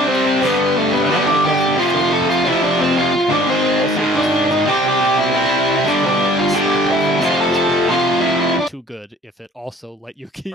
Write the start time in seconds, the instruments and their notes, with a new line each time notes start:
Already playing: distorted electric guitar C3 G3 C4
0.07 lead electric guitar C4 C5
0.41 distorted electric guitar G2 D3 G3
0.45 lead electric guitar B3 B4
0.76 lead electric guitar A3 A4
0.93 lead electric guitar B3 B4
1.10 distorted electric guitar G2 D3 G3
1.26 lead electric guitar D4 D5
1.44 lead electric guitar G4 G5
1.76 distorted electric guitar F2 C3 F3, lead electric guitar F4 F5
1.96 lead electric guitar F4 F5
2.12 lead electric guitar A4 A5
2.30 lead electric guitar F4 F5
2.44 distorted electric guitar F2 C3 F3, lead electric guitar E4 E5
2.62 lead electric guitar D4 D5
2.79 lead electric guitar C4 C5
2.97 lead electric guitar F4 F5
3.29 distorted electric guitar G#2 D#3 G#3, lead electric guitar D4 D5
3.47 lead electric guitar C4 C5
3.97 distorted electric guitar G#2 D#3 G#3
4.15 lead electric guitar D4 D5
4.51 lead electric guitar D#4 D#5
4.66 distorted electric guitar C3 G3 C4, lead electric guitar G4 G5
4.87 lead electric guitar G4 G5
5.18 lead electric guitar E4 E5
5.34 distorted electric guitar C3 G3 C4
5.85 distorted electric guitar G2 D3 G3, lead electric guitar D4 D5
6.07 lead electric guitar D4 D5
6.39 lead electric guitar F4 F5
6.53 distorted electric guitar G2 D3 G3, lead electric guitar G4 G5
6.91 lead electric guitar E4 E5
7.20 distorted electric guitar F2 C3 F3
7.25 lead electric guitar F4 F5
7.40 lead electric guitar A4 A5
7.55 lead electric guitar A4 A5
7.89 distorted electric guitar F2 C3 F3, lead electric guitar F4 F5
8.21 lead electric guitar E4 E5
8.59 lead electric guitar D4 D5